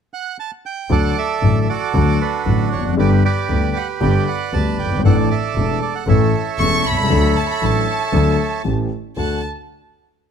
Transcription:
0.14 bandoneon F#5
0.40 bandoneon A5
0.66 bandoneon G5
0.89 double bass D2, grand piano D2 D3 F#3 A3 F#4, bandoneon A4 D5 F#5
1.18 bandoneon A4 E5
1.41 double bass A1, grand piano A1 A2 D3 F#3 A3 F#4
1.62 bandoneon E5
1.69 bandoneon F#4 A4 D5
1.94 double bass D2, grand piano D2 D3 F#3 A3 F#4
2.21 bandoneon D4 F#4 B4
2.45 double bass A1, grand piano A1 A2 D3 F#3 A3 F#4
2.72 double bass F1, bandoneon C#5
2.79 grand piano E2
2.85 grand piano F2
2.92 grand piano F#2
2.97 grand piano G1 G2 D3 G3 B3 G4, double bass G1, bandoneon G4 B4 D5
3.25 bandoneon G4 B4 D5
3.48 grand piano D2 D3 G3 B3 G4, double bass D2
3.76 bandoneon F#5
4.01 grand piano G1 G2 D3 G3 B3 G4, double bass G1, bandoneon B4 D5 G5
4.28 bandoneon F#5
4.53 double bass D2, grand piano D2 D3 G3 B3 G4, bandoneon A5
4.78 double bass G1, bandoneon G5
4.85 grand piano F#1
4.92 grand piano G1
4.99 grand piano G#1
5.03 double bass A1, grand piano A1 A2 E3 A3 D4 A4, bandoneon A4 D5 F#5
5.31 bandoneon A4 E5
5.55 double bass E1, grand piano E1 E2 E3 A3 D4 A4
5.82 bandoneon D5
5.95 bandoneon F#5
6.06 double bass A1, grand piano A1 A2 E3 A3 C#4 A4, bandoneon A4 C#5 E5
6.58 double bass E1, grand piano E1 E2 E3 A3 C#4 A4, violin section C#6
6.84 double bass C2, violin section B5
6.91 grand piano B1
6.98 grand piano C2
7.03 grand piano C#2
7.09 grand piano D2 D3 F#3 A3 D4 A4, double bass D2
7.36 violin section A5
7.49 violin section B5
7.61 grand piano A1 A2 F#3 A3 D4 A4, double bass A1, violin section A5
8.12 grand piano D2 D3 F#3 A3 D4 A4, double bass D2
8.64 grand piano A1 A2 E3 A3 C#4 G4, double bass A1
9.17 double bass D2, grand piano D2 A3 D4 F#4, bandoneon F#5, violin section A5

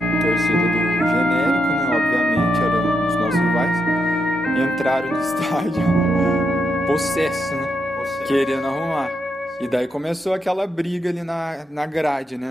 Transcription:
Already playing: grand piano A#1, oboe G#4
0.13 grand piano D#4
0.54 grand piano F3
1.00 grand piano D#4, oboe F5
1.45 grand piano C#4
1.92 grand piano D#4, oboe D#5
2.36 grand piano A#1, oboe D5
2.84 grand piano D#4
3.33 grand piano F3, oboe A#4
3.87 grand piano D#4
4.44 grand piano C4, oboe C5
5.10 grand piano D#4, oboe D5
5.72 oboe C#5
5.76 grand piano A#1
5.86 grand piano F2
5.95 grand piano F3
6.05 grand piano A#3
6.15 grand piano C#4
6.24 grand piano F4

